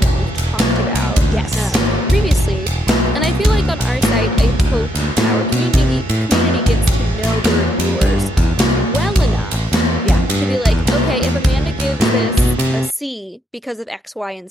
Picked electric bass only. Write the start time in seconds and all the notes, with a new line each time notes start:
0.02 E1
0.37 E1
0.58 B1
0.94 C2
1.16 D2
1.52 B1
1.73 G#1
2.09 E1
2.31 E1
2.67 E1
2.87 B1
3.22 C2
3.45 D2
3.80 B1
4.01 G#1
4.38 C2
4.59 D2
4.95 D2
5.17 A2
5.52 B2
5.74 C3
6.10 A2
6.31 F2
6.67 G#1
6.87 A1
7.23 A1
7.44 E2
7.79 F2
8.01 G2
8.37 E2
8.58 C2
8.94 A1
9.16 A1
9.52 A1
9.72 E2
10.09 F2
10.30 G2
10.65 E2
10.85 C2
11.22 E2
11.45 D2
11.79 D2
12.00 A2
12.38 B2
12.59 C3